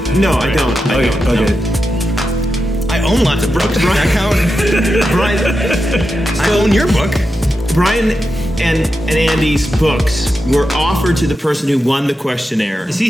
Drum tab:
HH |x-x-x-x-x-x-x-x-|x-x-x-x-x---x---|x-x-x-x-x---x---|x-x-x-x-x---x---|
SH |-x-x--x---------|---x--x--x------|---x--x---------|---x--x--x------|
CP |------x-x-------|--------x-------|--------x-------|--------x-------|
SD |-------o-o-o-o--|----------------|---------o---o--|----------------|
BD |---o-------o-o--|o--o------------|---o-------o-o--|o--o------------|

HH |x-x-x-x-x---x---|x-x-x-x-x---x---|x-x-x-x-x---x---|x-x-x-x-x---x---|
SH |-x----x---------|---x--x--x------|---x--x---------|---x--x--x------|
CP |------x-x-------|--------x-------|--------x-------|--------x-------|
SD |---------o-o-o--|----------------|---------o---o--|----------------|
BD |---o-------o-o--|o--o------------|---o-------o-o--|o--o------------|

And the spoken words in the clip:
No, I don't. I okay, don't. no. okay. I own lots of books. Does that count? Brian, I own your book. Brian and and Andy's books were offered to the person who won the questionnaire, Is he